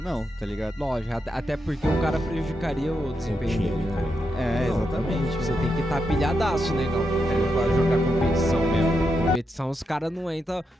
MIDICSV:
0, 0, Header, 1, 13, 480
1, 0, Start_track
1, 0, Key_signature, 1, "minor"
1, 0, Tempo, 1090909
1, 810, Time_signature, 4, 2, 24, 8
1, 1283, Tempo, 1058201
1, 4203, End_track
2, 0, Start_track
2, 0, Title_t, "Violin section"
2, 0, Program_c, 0, 48
2, 0, Note_on_c, 0, 89, 42
2, 0, Note_on_c, 0, 95, 43
2, 552, Note_off_c, 0, 95, 0
2, 553, Note_off_c, 0, 89, 0
2, 807, Note_on_c, 0, 78, 37
2, 1283, Note_on_c, 0, 85, 40
2, 4203, Note_off_c, 0, 78, 0
2, 4203, Note_off_c, 0, 85, 0
2, 4203, End_track
3, 0, Start_track
3, 0, Title_t, "Harp"
3, 0, Program_c, 1, 46
3, 0, Note_on_c, 1, 86, 21
3, 813, Note_on_c, 1, 69, 30
3, 815, Note_on_c, 1, 81, 41
3, 832, Note_off_c, 1, 86, 0
3, 2567, Note_off_c, 1, 69, 0
3, 2569, Note_off_c, 1, 81, 0
3, 4166, Note_on_c, 1, 78, 62
3, 4203, Note_off_c, 1, 78, 0
3, 4203, End_track
4, 0, Start_track
4, 0, Title_t, "Violin section"
4, 0, Program_c, 2, 48
4, 804, Note_on_c, 2, 78, 61
4, 2709, Note_off_c, 2, 78, 0
4, 2733, Note_on_c, 2, 78, 73
4, 4203, Note_off_c, 2, 78, 0
4, 4203, End_track
5, 0, Start_track
5, 0, Title_t, "Violin section"
5, 0, Program_c, 3, 48
5, 811, Note_on_c, 3, 71, 60
5, 2712, Note_off_c, 3, 71, 0
5, 2731, Note_on_c, 3, 71, 73
5, 4203, Note_off_c, 3, 71, 0
5, 4203, End_track
6, 0, Start_track
6, 0, Title_t, "Cello section"
6, 0, Program_c, 4, 48
6, 568, Note_on_c, 4, 62, 37
6, 793, Note_off_c, 4, 62, 0
6, 809, Note_on_c, 4, 64, 70
6, 1505, Note_off_c, 4, 64, 0
6, 1519, Note_on_c, 4, 66, 66
6, 1763, Note_off_c, 4, 66, 0
6, 1763, Note_on_c, 4, 67, 72
6, 2244, Note_on_c, 4, 69, 97
6, 2246, Note_off_c, 4, 67, 0
6, 2719, Note_off_c, 4, 69, 0
6, 2731, Note_on_c, 4, 67, 107
6, 3685, Note_on_c, 4, 64, 114
6, 3687, Note_off_c, 4, 67, 0
6, 4162, Note_on_c, 4, 66, 101
6, 4163, Note_off_c, 4, 64, 0
6, 4203, Note_off_c, 4, 66, 0
6, 4203, End_track
7, 0, Start_track
7, 0, Title_t, "Viola section"
7, 0, Program_c, 5, 48
7, 804, Note_on_c, 5, 55, 56
7, 2709, Note_off_c, 5, 55, 0
7, 2724, Note_on_c, 5, 55, 76
7, 4203, Note_off_c, 5, 55, 0
7, 4203, End_track
8, 0, Start_track
8, 0, Title_t, "Double bass section"
8, 0, Program_c, 6, 48
8, 808, Note_on_c, 6, 40, 68
8, 2711, Note_off_c, 6, 40, 0
8, 2729, Note_on_c, 6, 40, 76
8, 4203, Note_off_c, 6, 40, 0
8, 4203, End_track
9, 0, Start_track
9, 0, Title_t, "Marimba"
9, 0, Program_c, 7, 12
9, 806, Note_on_c, 7, 40, 58
9, 949, Note_off_c, 7, 40, 0
9, 1045, Note_on_c, 7, 40, 39
9, 1187, Note_off_c, 7, 40, 0
9, 1281, Note_on_c, 7, 40, 43
9, 1426, Note_off_c, 7, 40, 0
9, 1520, Note_on_c, 7, 52, 46
9, 1666, Note_off_c, 7, 52, 0
9, 1763, Note_on_c, 7, 40, 66
9, 1908, Note_off_c, 7, 40, 0
9, 2004, Note_on_c, 7, 52, 48
9, 2149, Note_off_c, 7, 52, 0
9, 2248, Note_on_c, 7, 52, 57
9, 2392, Note_off_c, 7, 52, 0
9, 2490, Note_on_c, 7, 52, 58
9, 2635, Note_off_c, 7, 52, 0
9, 2727, Note_on_c, 7, 40, 91
9, 2873, Note_off_c, 7, 40, 0
9, 2971, Note_on_c, 7, 40, 64
9, 3115, Note_off_c, 7, 40, 0
9, 3209, Note_on_c, 7, 40, 59
9, 3352, Note_off_c, 7, 40, 0
9, 3451, Note_on_c, 7, 52, 64
9, 3593, Note_off_c, 7, 52, 0
9, 3689, Note_on_c, 7, 40, 95
9, 3831, Note_off_c, 7, 40, 0
9, 3923, Note_on_c, 7, 52, 65
9, 4067, Note_off_c, 7, 52, 0
9, 4165, Note_on_c, 7, 52, 66
9, 4203, Note_off_c, 7, 52, 0
9, 4203, End_track
10, 0, Start_track
10, 0, Title_t, "Sub bass"
10, 0, Program_c, 8, 38
10, 0, Note_on_c, 8, 28, 55
10, 791, Note_off_c, 8, 28, 0
10, 813, Note_on_c, 8, 28, 64
10, 2713, Note_off_c, 8, 28, 0
10, 2730, Note_on_c, 8, 28, 77
10, 4203, Note_off_c, 8, 28, 0
10, 4203, End_track
11, 0, Start_track
11, 0, Title_t, "Impact"
11, 0, Program_c, 10, 103
11, 808, Note_on_c, 10, 60, 59
11, 2729, Note_off_c, 10, 60, 0
11, 4203, End_track
12, 0, Start_track
12, 0, Title_t, "Reverse cymbal"
12, 0, Program_c, 11, 119
12, 0, Note_on_c, 11, 60, 37
12, 809, Note_off_c, 11, 60, 0
12, 4203, End_track
13, 0, Start_track
13, 0, Title_t, "Taiko and cinematic ensemble drums"
13, 809, Note_on_c, 9, 41, 74
13, 853, Note_off_c, 9, 41, 0
13, 1522, Note_on_c, 9, 41, 74
13, 1568, Note_off_c, 9, 41, 0
13, 1762, Note_on_c, 9, 41, 70
13, 1808, Note_off_c, 9, 41, 0
13, 2125, Note_on_c, 9, 41, 72
13, 2171, Note_off_c, 9, 41, 0
13, 2487, Note_on_c, 9, 41, 72
13, 2532, Note_off_c, 9, 41, 0
13, 2728, Note_on_c, 9, 41, 90
13, 2773, Note_off_c, 9, 41, 0
13, 3448, Note_on_c, 9, 41, 87
13, 3494, Note_off_c, 9, 41, 0
13, 3686, Note_on_c, 9, 41, 77
13, 3732, Note_off_c, 9, 41, 0
13, 3803, Note_on_c, 9, 45, 50
13, 3849, Note_off_c, 9, 45, 0
13, 3924, Note_on_c, 9, 45, 57
13, 3970, Note_off_c, 9, 45, 0
13, 4045, Note_on_c, 9, 41, 82
13, 4090, Note_off_c, 9, 41, 0
13, 4163, Note_on_c, 9, 45, 60
13, 4203, Note_off_c, 9, 45, 0
13, 4203, End_track
0, 0, End_of_file